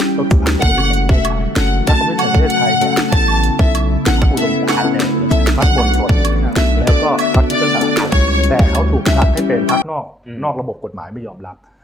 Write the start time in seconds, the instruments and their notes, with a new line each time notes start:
Already playing: ambient pad E3 G3 C#4 G4, synth pluck G3 C#4 E4 G4
0.00 snare, closed hi-hat
0.31 808-style bass D2, synth pluck G3 C#4 E4 G4, kick, closed hi-hat, cabasa
0.47 snare
0.62 808-style bass F#1, ambient pad C#3 F#3 A3 F#4, synth pluck A3 C#4 F#4 A4, violin section F#5, kick, closed hi-hat
0.78 high woodblock
0.93 closed hi-hat, cabasa
1.09 808-style bass E1, synth pluck A3 C#4 F#4 A4, violin section E5, kick
1.25 closed hi-hat, high woodblock
1.56 808-style bass F#1, synth pluck A3 C#4 F#4 A4, violin section F#5, snare, closed hi-hat, cabasa
1.87 synth pluck A3 C#4 F#4 A4, violin section A5, kick, closed hi-hat
2.18 violin section F#5, closed hi-hat, cabasa, high woodblock
2.34 synth pluck A3 C#4 F#4 A4, kick
2.50 violin section F#5, closed hi-hat
2.81 synth pluck A3 C#4 F#4 A4, closed hi-hat, cabasa
2.97 snare
3.12 808-style bass A1, synth pluck B3 C#4 E4 A4, ambient pad B3 E4, violin section A5, kick, closed hi-hat
3.28 high woodblock
3.44 closed hi-hat, cabasa
3.59 808-style bass B1, synth pluck B3 C#4 E4 A4, violin section E5, kick
3.75 closed hi-hat, high woodblock
4.06 808-style bass A1, synth pluck B3 C#4 E4 A4, violin section F#5, snare, closed hi-hat, cabasa
4.22 kick
4.37 synth pluck B3 C#4 E4 A4, violin section E5, closed hi-hat
4.68 violin section F#5, snare, closed hi-hat, cabasa, high woodblock
4.84 synth pluck B3 C#4 E4 A4
5.00 snare, closed hi-hat
5.31 808-style bass B1, synth pluck B3 C#4 E4 A4, violin section E5, closed hi-hat, cabasa
5.47 snare
5.62 808-style bass B1, ambient pad D3 F#4, synth pluck B3 D4 F#4 A4, violin section F#5, kick, closed hi-hat
5.78 high woodblock
5.94 closed hi-hat, cabasa
6.09 808-style bass A1, synth pluck B3 D4 F#4 A4, violin section D5, kick
6.25 closed hi-hat, high woodblock
6.55 808-style bass B1, synth pluck B3 D4 F#4 A4, violin section E5, snare, closed hi-hat, cabasa
6.87 synth pluck B3 D4 F#4 A4, violin section D5, kick, closed hi-hat
7.18 violin section E5, closed hi-hat, cabasa, high woodblock
7.34 synth pluck B3 D4 F#4 A4, kick
7.50 violin section D5, closed hi-hat
7.81 synth pluck B3 D4 F#4 A4, closed hi-hat, cabasa
7.97 snare
8.12 808-style bass C#2, ambient pad E3 G3 C#4 G4, synth pluck G3 C#4 E4 G4, violin section C#5, kick, closed hi-hat
8.28 high woodblock
8.44 closed hi-hat, cabasa
8.59 808-style bass D2, synth pluck G3 C#4 E4 G4, violin section C#5, kick
8.75 closed hi-hat, high woodblock
9.06 808-style bass C#2, synth pluck G3 C#4 E4 G4, violin section E5, snare, closed hi-hat, cabasa
9.22 kick
9.37 synth pluck G3 C#4 E4 G4, closed hi-hat
9.69 violin section G5, closed hi-hat, cabasa, high woodblock